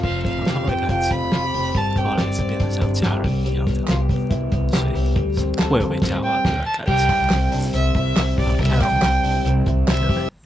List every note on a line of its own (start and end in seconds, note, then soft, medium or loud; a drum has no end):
0.00 0.39 F1 medium
0.00 1.75 F3 medium
0.00 0.24 C4 medium
0.00 0.23 F5 medium
0.00 kick loud
0.00 crash medium
0.25 0.68 C4 medium
0.25 0.70 F5 medium
0.25 kick medium
0.25 snare soft
0.25 closed hi-hat medium
0.46 0.64 F1 medium
0.46 1.32 G4 medium
0.46 snare loud
0.46 closed hi-hat medium
0.68 0.85 F2 medium
0.68 1.11 C4 medium
0.68 0.90 G5 loud
0.68 kick medium
0.68 closed hi-hat medium
0.89 1.07 F1 medium
0.89 1.31 F4 medium
0.89 1.13 G5 loud
0.89 kick medium
0.89 closed hi-hat medium
1.10 1.28 F1 medium
1.10 1.54 C4 medium
1.10 1.78 B5 loud
1.10 kick medium
1.10 closed hi-hat medium
1.32 1.50 F1 medium
1.32 1.43 F4 medium
1.32 snare loud
1.32 closed hi-hat medium
1.43 1.79 G4 medium
1.54 1.71 F1 medium
1.54 1.97 C4 medium
1.54 open hi-hat medium
1.75 2.10 G1 medium
1.75 3.24 G3 medium
1.75 1.99 A5 loud
1.75 kick loud
1.75 closed hi-hat medium
1.96 2.40 C4 medium
1.96 2.19 G5 medium
1.96 kick medium
1.96 closed hi-hat medium
2.18 2.35 G1 medium
2.18 3.03 G4 medium
2.18 2.82 D5 medium
2.18 snare loud
2.18 closed hi-hat medium
2.39 2.56 G2 medium
2.39 2.82 C4 medium
2.39 kick medium
2.39 closed hi-hat medium
2.60 2.78 G1 loud
2.60 3.29 D4 medium
2.60 kick loud
2.60 closed hi-hat medium
2.81 2.99 G1 loud
2.81 3.66 C4 medium
2.81 kick loud
2.81 closed hi-hat medium
3.02 3.20 G1 loud
3.02 3.88 G4 medium
3.02 snare loud
3.02 closed hi-hat medium
3.24 3.77 C2 loud
3.24 3.45 G3 medium
3.24 kick loud
3.24 open hi-hat medium
3.45 5.15 G3 medium
3.45 closed hi-hat medium
3.67 4.08 B3 medium
3.67 kick medium
3.67 snare soft
3.67 closed hi-hat medium
3.88 4.06 C2 loud
3.88 3.99 F4 medium
3.88 snare loud
3.88 clap medium
3.88 closed hi-hat medium
3.99 4.72 G4 medium
4.09 4.27 C3 medium
4.09 4.51 B3 medium
4.09 kick medium
4.09 closed hi-hat medium
4.30 4.48 C2 loud
4.30 5.20 E4 medium
4.30 kick medium
4.30 closed hi-hat medium
4.52 4.70 C2 loud
4.52 4.94 B3 medium
4.52 kick loud
4.52 closed hi-hat medium
4.73 4.91 C2 loud
4.73 5.58 G4 medium
4.73 snare loud
4.73 clap medium
4.73 closed hi-hat medium
4.94 5.12 C2 loud
4.94 5.21 B3 medium
4.94 open hi-hat medium
5.16 5.51 D2 loud
5.16 6.52 G3 medium
5.16 kick loud
5.16 closed hi-hat medium
5.37 5.80 C4 medium
5.37 kick medium
5.37 snare soft
5.37 closed hi-hat medium
5.58 5.76 D2 medium
5.58 6.02 A4 medium
5.58 snare loud
5.58 clap medium
5.58 closed hi-hat medium
5.80 5.98 D3 loud
5.80 6.52 C4 medium
5.80 kick medium
5.80 closed hi-hat medium
6.02 6.17 D2 loud
6.02 kick loud
6.02 snare loud
6.02 crash medium
6.23 6.63 G5 loud
6.45 6.59 D2 medium
6.45 kick loud
6.45 snare loud
6.45 crash medium
6.66 6.76 A5 loud
6.87 7.05 C2 loud
6.87 8.58 G3 medium
6.87 8.37 G4 medium
6.87 7.48 G5 loud
6.87 kick loud
6.87 crash medium
7.09 7.52 E4 medium
7.09 kick medium
7.09 clap medium
7.09 hi-hat pedal medium
7.09 open hi-hat medium
7.20 7.28 C2 medium
7.30 7.48 C2 loud
7.30 7.73 C4 medium
7.30 snare loud
7.30 clap medium
7.30 hi-hat pedal medium
7.30 open hi-hat medium
7.52 7.69 C2 medium
7.52 7.64 D4 medium
7.52 hi-hat pedal medium
7.52 open hi-hat medium
7.64 7.95 E4 medium
7.73 7.91 C2 loud
7.73 8.16 C4 medium
7.73 7.94 E5 loud
7.73 hi-hat pedal medium
7.73 open hi-hat medium
7.94 8.12 C2 loud
7.94 8.80 E4 medium
7.94 8.35 E5 loud
7.94 kick loud
7.94 hi-hat pedal medium
7.94 open hi-hat medium
8.16 8.34 C2 medium
8.16 9.01 C4 medium
8.16 snare loud
8.16 clap loud
8.16 hi-hat pedal medium
8.16 open hi-hat medium
8.38 8.55 B1 loud
8.38 8.59 G4 medium
8.38 8.63 D5 medium
8.38 kick medium
8.38 hi-hat pedal medium
8.38 open hi-hat medium
8.59 8.76 C2 loud
8.59 10.29 G3 medium
8.59 10.08 G4 medium
8.59 8.83 E5 medium
8.59 kick loud
8.59 hi-hat pedal medium
8.59 open hi-hat medium
8.80 9.23 E4 medium
8.80 9.45 G5 loud
8.80 kick medium
8.80 clap medium
8.80 hi-hat pedal medium
8.80 open hi-hat medium
8.91 9.00 C2 medium
9.01 9.19 C2 loud
9.01 9.44 C4 medium
9.01 snare loud
9.01 clap loud
9.01 hi-hat pedal medium
9.01 open hi-hat medium
9.23 9.41 C2 medium
9.23 9.34 D4 medium
9.23 hi-hat pedal medium
9.23 open hi-hat medium
9.34 9.65 E4 medium
9.44 9.62 C2 loud
9.44 9.87 C4 medium
9.44 hi-hat pedal medium
9.44 open hi-hat medium
9.66 9.84 C2 loud
9.66 10.29 E4 medium
9.66 kick loud
9.66 hi-hat pedal medium
9.66 open hi-hat medium
9.87 10.05 C2 medium
9.87 10.29 C4 medium
9.87 10.28 E5 medium
9.87 snare loud
9.87 clap medium
9.87 hi-hat pedal medium
9.87 open hi-hat medium
10.09 10.27 F1 medium
10.09 10.29 G4 medium
10.09 kick loud
10.09 hi-hat pedal medium
10.09 open hi-hat medium